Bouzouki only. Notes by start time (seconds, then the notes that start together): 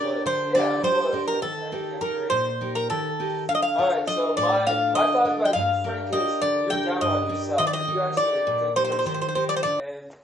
Already playing: D5
0.26 C5
0.55 D5
0.84 C5
1.28 A#4
1.42 A4
2.01 A#4
2.30 C5
2.75 A#4
2.90 A4
3.49 F5
3.55 D#5
3.62 F5
4.07 D#5
4.37 D5
4.67 F5
4.95 D#5
5.45 G5
5.53 F5
6.13 D#5
6.42 D5
6.70 G5
7.01 D#5
7.58 D#5
7.67 D5
7.73 D#5
8.17 D5
8.76 C5
8.85 C5
8.92 C5
8.99 C5
9.06 C5
9.14 C5
9.22 C5
9.29 C5
9.35 C5
9.49 D5
9.57 C5
9.63 D5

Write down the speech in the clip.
loyal. Yeah, I'm a loyal friend. I, I agree. All right, so my my thoughts about you, Frank, is you're down on yourself. You're actually a good person, and